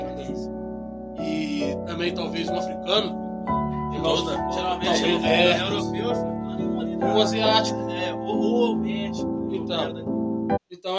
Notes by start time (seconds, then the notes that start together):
Already playing: B1 C#5 D5 F#5
0.28 F#3 A3 D4 F#4
1.18 F#3 A3 D4 F#4 E5
1.60 F#2 A4 B4 D5
2.05 F#3 A3 D4 F#4
2.48 C#5 D5 F#5
2.97 F#3 A3 D4 F#4
3.47 D2 E5 F#5 B5
3.97 F#3 A3 D4 E4
4.36 E5 F#5 A5
4.82 F#3 A3 D4 E4
5.24 A2 B4 D5 F#5
5.69 F#3 A3 D4 E4
6.10 A4 B4 E5
6.59 F#3 A3 D4 E4
7.01 A2 C5 E5 G5
7.43 G3 A3 C4 E4 C5 E5 A5
8.32 G3 A3 C4 E4
8.73 E2
9.18 G3 A3 C4 E4
10.06 G3 A3 C4 E4
10.50 G2 B4 D5 G5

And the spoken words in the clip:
ainda. né? E também talvez um africano. Toda a Copa Geralmente Talvez- tem é. é europeu, africano e um ali da. Um asiático. É, ou, ou o México. ali, Então. Então